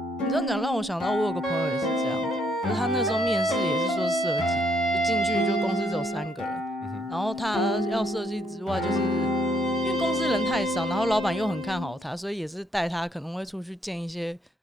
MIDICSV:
0, 0, Header, 1, 3, 480
1, 0, Start_track
1, 0, Key_signature, -4, "minor"
1, 0, Tempo, 806452
1, 597, Time_signature, 4, 2, 24, 8
1, 1079, Tempo, 852273
1, 2039, Tempo, 921659
1, 2999, Tempo, 1034483
1, 3479, Tempo, 1153846
1, 3959, Tempo, 1268499
1, 6575, End_track
2, 0, Start_track
2, 0, Title_t, "Soprano saxophone"
2, 0, Program_c, 0, 64
2, 853, Note_on_c, 0, 73, 84
2, 1097, Note_on_c, 0, 72, 86
2, 1106, Note_off_c, 0, 73, 0
2, 1319, Note_on_c, 0, 70, 78
2, 1328, Note_off_c, 0, 72, 0
2, 1359, Note_on_c, 0, 72, 67
2, 1368, Note_off_c, 0, 70, 0
2, 1402, Note_on_c, 0, 70, 83
2, 1410, Note_off_c, 0, 72, 0
2, 1548, Note_on_c, 0, 67, 86
2, 1557, Note_off_c, 0, 70, 0
2, 1581, Note_on_c, 0, 65, 69
2, 1589, Note_off_c, 0, 67, 0
2, 1633, Note_on_c, 0, 67, 90
2, 1641, Note_off_c, 0, 65, 0
2, 1793, Note_on_c, 0, 76, 93
2, 1802, Note_off_c, 0, 67, 0
2, 2039, Note_on_c, 0, 72, 93
2, 2046, Note_off_c, 0, 76, 0
2, 2227, Note_off_c, 0, 72, 0
2, 2230, Note_on_c, 0, 77, 70
2, 2278, Note_on_c, 0, 76, 99
2, 2286, Note_off_c, 0, 77, 0
2, 2508, Note_on_c, 0, 77, 102
2, 2515, Note_off_c, 0, 76, 0
2, 3479, Note_off_c, 0, 77, 0
2, 4444, Note_on_c, 0, 72, 84
2, 5616, Note_off_c, 0, 72, 0
2, 6575, End_track
3, 0, Start_track
3, 0, Title_t, "Nylon-string guitar"
3, 0, Program_c, 1, 24
3, 0, Note_on_c, 1, 41, 66
3, 104, Note_off_c, 1, 41, 0
3, 114, Note_on_c, 1, 58, 50
3, 117, Note_on_c, 1, 60, 49
3, 120, Note_on_c, 1, 61, 56
3, 499, Note_off_c, 1, 58, 0
3, 499, Note_off_c, 1, 60, 0
3, 502, Note_off_c, 1, 61, 0
3, 595, Note_on_c, 1, 48, 68
3, 1064, Note_off_c, 1, 48, 0
3, 1082, Note_on_c, 1, 58, 50
3, 1082, Note_on_c, 1, 60, 49
3, 1085, Note_on_c, 1, 64, 59
3, 1457, Note_off_c, 1, 60, 0
3, 1458, Note_off_c, 1, 58, 0
3, 1459, Note_off_c, 1, 64, 0
3, 1539, Note_on_c, 1, 43, 65
3, 2019, Note_off_c, 1, 43, 0
3, 2023, Note_on_c, 1, 58, 51
3, 2027, Note_on_c, 1, 60, 45
3, 2033, Note_on_c, 1, 64, 53
3, 2405, Note_off_c, 1, 58, 0
3, 2407, Note_off_c, 1, 60, 0
3, 2410, Note_off_c, 1, 64, 0
3, 2489, Note_on_c, 1, 41, 67
3, 2975, Note_off_c, 1, 41, 0
3, 2990, Note_on_c, 1, 56, 51
3, 2993, Note_on_c, 1, 65, 41
3, 3000, Note_on_c, 1, 67, 53
3, 3378, Note_off_c, 1, 56, 0
3, 3380, Note_off_c, 1, 65, 0
3, 3383, Note_off_c, 1, 67, 0
3, 3476, Note_on_c, 1, 48, 66
3, 3943, Note_off_c, 1, 48, 0
3, 3955, Note_on_c, 1, 56, 45
3, 3955, Note_on_c, 1, 65, 44
3, 3957, Note_on_c, 1, 67, 52
3, 4339, Note_off_c, 1, 56, 0
3, 4339, Note_off_c, 1, 65, 0
3, 4339, Note_off_c, 1, 67, 0
3, 4382, Note_on_c, 1, 41, 52
3, 4404, Note_on_c, 1, 48, 47
3, 4421, Note_on_c, 1, 53, 48
3, 4445, Note_on_c, 1, 56, 46
3, 4464, Note_on_c, 1, 60, 46
3, 4491, Note_on_c, 1, 67, 55
3, 5554, Note_off_c, 1, 41, 0
3, 5576, Note_off_c, 1, 48, 0
3, 5593, Note_off_c, 1, 53, 0
3, 5617, Note_off_c, 1, 56, 0
3, 5636, Note_off_c, 1, 60, 0
3, 5663, Note_off_c, 1, 67, 0
3, 6575, End_track
0, 0, End_of_file